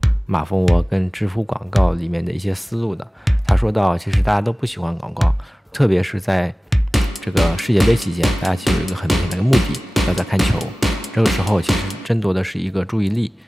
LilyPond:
\new DrumStaff \with { instrumentName = "Drums" } \drummode { \time 4/4 \tempo 4 = 139 bd4 r8 bd8 r4 r4 | bd4 r4 r4 r8 bd8 | bd4 r8 bd8 r4 r4 | bd4 r4 r4 r8 bd8 |
<hh bd sn>8 hh8 <hh bd sn>8 hh8 <hh bd sn>8 hh8 <hh bd sn>8 hh8 | <hh bd sn>8 hh8 <hh bd sn>8 hh8 <hh bd sn>8 hh8 <hh bd sn>8 hh8 | <hh bd sn>8 hh8 <hh bd sn>8 hh8 <hh bd sn>8 hh8 <hh bd sn>8 hh8 | }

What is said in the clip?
马蜂窝跟知乎广告里面的一些思路的。他说到，其实大家都不喜欢广告，特别是在这个世界杯期间，大家其实有一个很明显的一个目的，要在看球。这个时候，其实争夺的是一个注意力